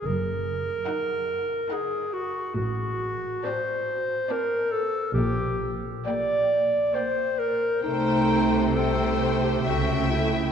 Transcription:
<<
  \new Staff \with { instrumentName = "Violin section" } { \time 3/4 \key ees \minor \tempo 4 = 69 r4 bes''4 bes''4 | \key g \minor r4 a''4 a''4 | r4 g''4 g''4 | g''4 g''4 g''4 | }
  \new Staff \with { instrumentName = "Violin section" } { \time 3/4 \key ees \minor r4 ges''4 ges''4 | \key g \minor r4 d''4 d''4 | r4 d''4 d''4 | c''4 c''4 e''4 | }
  \new Staff \with { instrumentName = "Clarinet" } { \time 3/4 \key ees \minor bes'2 aes'8 ges'8 | \key g \minor fis'4 c''4 bes'8 a'8 | g'8. r16 d''4 c''8 bes'8 | ees'4 a'8. g'16 fis'8 e'8 | }
  \new Staff \with { instrumentName = "Viola section" } { \time 3/4 \key ees \minor r4 ees'4 ees'4 | \key g \minor r4 c'4 c'4 | r4 bes4 bes4 | a4 a4 a4 | }
  \new Staff \with { instrumentName = "Cello section" } { \clef bass \time 3/4 \key ees \minor ges,4 r2 | \key g \minor a,4 r2 | bes,4 r2 | c2 cis4 | }
  \new Staff \with { instrumentName = "Double bass section" } { \clef bass \time 3/4 \key ees \minor ges,,4 r2 | \key g \minor a,,4 r2 | bes,,4 r2 | c,2 cis,4 | }
>>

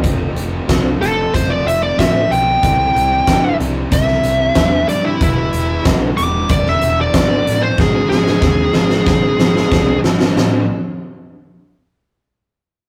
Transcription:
<<
  \new Staff \with { instrumentName = "Lead electric guitar" } { \time 4/4 \key a \minor \tempo 4 = 93 r4. a'8 c''16 d''16 e''16 d''16 e''8 g''8~ | g''4. r8 e''4. d''16 e'16 | e'4 r8 d'''8 d''16 e''8 d''4 c''16 | gis'8 gis'2. r8 |
r1 | }
  \new Staff \with { instrumentName = "Clean electric guitar" } { \time 4/4 \key a \minor <f, c f a c'>8. <f a c'>16 <f, c f a c'>8 <c f a c'>8 <c f a c'>8 <c f a c'>8 <f, f a c'>8 <f a c'>16 <f a c'>16 | <c g c' e'>8. <g c' e'>16 <c g c' e'>8 <c g c' e'>8 <c g c' e'>8 <c g c' e'>8 <c g c' e'>8 <c g c' e'>16 <g c' e'>16 | r1 | r1 |
r1 | }
  \new Staff \with { instrumentName = "Distorted electric guitar" } { \time 4/4 \key a \minor <f a c' f'>4 <f a c' f'>8 <f a c' f'>8 <f a c' f'>4 <f a c' f'>8 <f a c' f'>8 | <c e g c' e'>4 <c e g c' e'>8 <c e g c' e'>8 <c e g c' e'>4 <c e g c' e'>8 <c e g c' e'>8 | <e gis b e'>4 <e gis b e'>8 <e gis b e'>8 <e gis b e'>4 <e gis b e'>8 <e gis b e'>8 | <gis, dis gis bis dis'>4 <gis, dis gis bis dis'>8 <gis, dis gis bis dis'>8 <gis, dis gis bis dis'>4 <gis, dis gis bis dis'>8 <gis, dis gis bis dis'>8 |
<a, e a c' e'>8 r2. r8 | }
  \new Staff \with { instrumentName = "Picked electric bass" } { \clef bass \time 4/4 \key a \minor f,,8 f,,8 c,8 f,,8 f,,8 f,,8 a,,8 b,,8 | c,8 c,8 g,,8 c,8 c,8 c,8 e,8 g,8 | e,,8 e,,8 b,,8 e,,8 e,,8 e,,8 gis,,8 a,,8 | gis,,8 gis,,8 dis,8 gis,,8 gis,,8 gis,,8 bis,,8 gis,,8 |
a,,8 r2. r8 | }
  \new DrumStaff \with { instrumentName = "Drums" } \drummode { \time 4/4 <hh bd>8 hh8 <hh bd sn>8 hh8 <hh bd>8 hh8 <hh bd sn>8 hh8 | <hh bd>8 hh8 <hh bd sn>8 hh8 <hh bd>16 sn16 hh8 <hh bd sn>8 hh8 | <hh bd>8 hh8 <hh bd sn>8 hh8 <hh bd>16 sn16 hh8 <hh bd sn>8 hh8 | <bd sn>8 sn16 sn16 <bd sn>8 sn16 sn16 <bd sn>8 sn16 sn16 <bd sn>8 sn16 sn16 |
sn4 r4 r4 r4 | }
>>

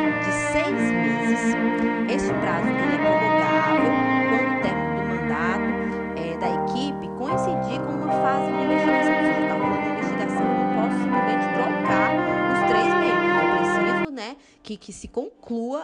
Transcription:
<<
  \new Staff \with { instrumentName = "Cello" } { \time 3/4 \key ees \major \tempo 4 = 80 d'4 bes4.~ bes16 g16 | aes8 c'16 d'16 ees'4 c'4 | bes2 r4 | \key c \minor r4 ees'2 |
d'8 c'8 b4 d'4 | ees'8 f'2~ f'8 | }
  \new Staff \with { instrumentName = "Grand piano" } { \time 3/4 \key ees \major r2. | r2. | r2 <bes' g'' bes''>4 | \key c \minor <c'' g'' c'''>4 <g' ees'' g''>4 <bes' g'' bes''>4 |
<b' g'' b''>4 <g' d'' g''>4 <b' g'' b''>4 | <c'' g'' c'''>4 <g' ees'' g''>4 <bes' g'' bes''>4 | }
  \new Staff \with { instrumentName = "Grand piano" } { \clef bass \time 3/4 \key ees \major bes,,4 <f bes d'>4 <f bes d'>4 | <c, ees aes ees'>4 <ces, ees aes ees'>4 <bes,, d aes bes>4 | ees,4 <ees g bes>4 <ees g bes>4 | \key c \minor c,8 <ees g c'>8 <ees g c'>8 <ees g c'>8 <ees g c'>8 <ees g c'>8 |
g,,8 <f g d'>8 <f g d'>8 <f g d'>8 <f g d'>8 <f g d'>8 | c,8 <ees g ees'>8 <ees g ees'>8 <ees g ees'>8 <ees g ees'>8 <ees g ees'>8 | }
>>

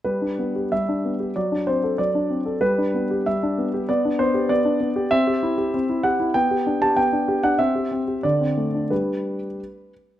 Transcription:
\new Staff \with { instrumentName = "Grand piano" } { \time 2/4 \key g \major \tempo 4 = 95 << { b'4 e''4 | d''8 c''8 d''4 | b'4 e''4 | d''8 c''8 d''4 |
e''4. fis''8 | g''8. a''16 g''8. fis''16 | e''4 d''4 | b'4. r8 | } \\ { g16 d'16 b16 g'16 g16 d'16 b16 g'16 | fis16 d'16 c'16 a'16 fis16 d'16 c'16 a'16 | g16 d'16 b16 g'16 g16 d'16 b16 g'16 | b16 d'16 b16 g'16 b16 d'16 b16 g'16 |
c'16 g'16 e'16 g'16 c'16 e'16 g'16 e'16 | b16 g'16 d'16 g'16 b16 d'16 g'16 d'16 | c'16 g'16 c'16 g'16 d16 c'16 a16 d'16 | <g d' g'>4 r4 | } >> }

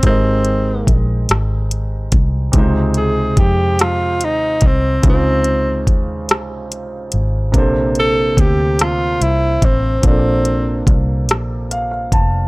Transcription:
<<
  \new Staff \with { instrumentName = "Grand piano" } { \time 6/8 \key des \lydian \tempo 4. = 48 << { r2. | r2. | r2. | r2. |
r2 f''16 f''16 a''8 | } \\ { <aes ees' g' bes' ees''>2. | <c aes ees' f' c''>2. | <des aes ees' f' c''>2. | <c bes d' a' c''>2. |
<bes, bes d' a' d''>2. | } >> }
  \new Staff \with { instrumentName = "Tenor saxophone" } { \time 6/8 \key des \lydian c'4 r2 | r8 aes'8 g'8 f'8 ees'8 c'8 | c'4 r2 | r8 a'8 g'8 f'8 fes'8 c'8 |
c'4 r2 | }
  \new Staff \with { instrumentName = "Fingered electric bass" } { \clef bass \time 6/8 \key des \lydian aes,,4 bes,,8 aes,,4 c,8 | des,4 f,4 ees,8 c,8 | des,4 ees,8 des,4 aes,,8 | bes,,4 d,4 c,8 a,,8 |
bes,,4 c,8 bes,,4 f,,8 | }
  \new DrumStaff \with { instrumentName = "Drums" } \drummode { \time 6/8 <hh bd>8 hh8 <hh bd>8 <hh ss>8 hh8 <hh bd>8 | <hh bd>8 hh8 <hh bd>8 <hh ss>8 hh8 <hh bd>8 | <hh bd>8 hh8 <hh bd>8 <hh ss>8 hh8 hh8 | <hh bd>8 hh8 <hh bd>8 <hh ss>8 hh8 <hh bd>8 |
<hh bd>8 hh8 <hh bd>8 <hh ss>8 hh8 <hh bd>8 | }
>>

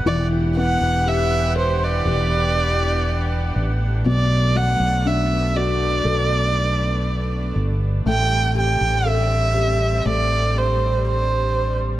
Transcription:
<<
  \new Staff \with { instrumentName = "Violin" } { \time 4/4 \key e \minor \tempo 4 = 60 d''8 fis''8 e''8 c''16 d''4.~ d''16 r8 | d''8 fis''8 e''8 d''2 r8 | g''8 g''8 e''4 d''8 c''8 c''8. r16 | }
  \new Staff \with { instrumentName = "Grand piano" } { \time 4/4 \key e \minor e8 b8 g'8 b'8 g'2 | b,8 fis8 d'8 fis'8 a'2 | a8 g'8 a'8 g'8 a2 | }
  \new Staff \with { instrumentName = "String section" } { \time 4/4 \key e \minor << { <e g' fis''>1 | <a b>1 | <g c'>1 | } \\ { <b d'>1~ | <b d'>1~ | <b d'>1 | } >> }
  \new Staff \with { instrumentName = "Fretless electric bass" } { \clef bass \time 4/4 \key e \minor e,,8. e,,4~ e,,16 e,,4. a,,8 | b,,8. b,,4~ b,,16 b,,4. g,,8 | a,,8. a,,4~ a,,16 a,,2 | }
>>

